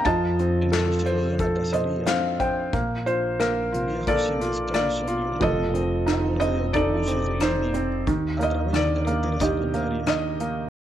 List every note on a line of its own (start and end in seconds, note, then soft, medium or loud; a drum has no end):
0.05 2.69 F2 medium
0.05 2.70 F3 medium
0.05 1.35 D#5 medium
0.05 1.35 A5 medium
0.05 kick medium
0.05 closed hi-hat medium
0.39 1.69 C4 soft
0.39 closed hi-hat soft
0.72 1.39 A4 soft
0.72 snare medium
0.72 closed hi-hat medium
1.06 1.71 C5 medium
1.06 closed hi-hat soft
1.39 2.70 A4 medium
1.39 kick medium
1.39 closed hi-hat medium
1.73 2.38 C5 soft
1.73 2.04 D#5 medium
1.73 closed hi-hat soft
2.06 2.72 C4 soft
2.06 2.38 F5 medium
2.06 snare medium
2.06 closed hi-hat medium
2.40 2.72 C5 soft
2.40 2.71 G5 medium
2.40 kick medium
2.40 closed hi-hat soft
2.73 5.37 A#1 medium
2.73 3.38 A#3 medium
2.73 kick medium
2.73 closed hi-hat medium
3.06 3.71 F4 soft
3.06 3.41 C5 medium
3.06 closed hi-hat soft
3.40 4.06 A#3 soft
3.40 4.09 A#4 medium
3.40 cross-stick medium
3.40 closed hi-hat medium
3.72 4.39 F4 soft
3.72 closed hi-hat soft
4.07 4.73 A#3 soft
4.07 5.38 A4 soft
4.07 4.72 D5 medium
4.07 kick medium
4.07 closed hi-hat medium
4.41 5.06 F4 soft
4.41 closed hi-hat soft
4.74 5.39 A#3 soft
4.74 5.43 D5 medium
4.74 cross-stick medium
4.74 closed hi-hat medium
5.07 5.40 F4 soft
5.07 closed hi-hat soft
5.40 8.03 F1 medium
5.40 8.03 F3 medium
5.40 6.71 A4 medium
5.40 6.04 D#5 medium
5.40 kick medium
5.40 closed hi-hat soft
5.74 6.39 C4 soft
5.74 closed hi-hat soft
6.06 6.73 D#4 medium
6.06 cross-stick medium
6.06 closed hi-hat soft
6.40 7.06 C4 soft
6.40 6.75 D#5 medium
6.40 closed hi-hat soft
6.73 7.39 D#4 soft
6.73 8.04 A4 medium
6.73 7.36 D5 medium
6.73 kick medium
6.73 closed hi-hat medium
7.07 7.72 C4 soft
7.07 closed hi-hat soft
7.40 8.05 D#4 soft
7.40 7.88 C5 medium
7.40 cross-stick medium
7.40 closed hi-hat medium
7.74 8.06 C4 medium
7.74 closed hi-hat soft
8.07 10.69 D#2 medium
8.07 8.71 D#3 medium
8.07 kick medium
8.07 closed hi-hat medium
8.39 9.05 A#3 soft
8.39 8.73 D#5 medium
8.39 closed hi-hat soft
8.73 9.40 D#3 medium
8.73 9.37 D5 medium
8.73 cross-stick medium
8.73 closed hi-hat medium
9.07 9.72 A#3 medium
9.07 closed hi-hat soft
9.40 10.05 D#3 medium
9.40 10.69 G4 medium
9.40 10.07 D#5 medium
9.40 kick medium
9.40 closed hi-hat medium
9.74 10.39 A#3 soft
9.74 closed hi-hat soft
10.06 10.69 D#3 soft
10.06 10.69 D#5 medium
10.06 cross-stick medium
10.06 closed hi-hat medium
10.40 10.69 A#3 soft
10.40 closed hi-hat soft